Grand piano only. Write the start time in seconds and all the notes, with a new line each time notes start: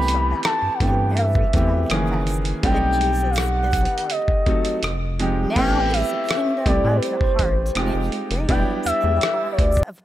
Already playing: E3 A3 B3 C4 G4
0.80 E3 A3 B3 C4 G4
1.53 E3 A3 B3 C4 G4
1.90 D#3 E3 A#3 C#4 G#4
2.63 G3 A3 C4 D4 G4
2.71 D#4
4.46 F#3 A3 C4 D#4 A4
5.19 F3 G#3 C4 D#4 G4
5.56 A3 B3 C4 E4 G4
6.66 G3 A3 C4 E4 G4
7.75 G#3 C4 D#4 F4 G4
8.48 G3 B3 D4 E4 G4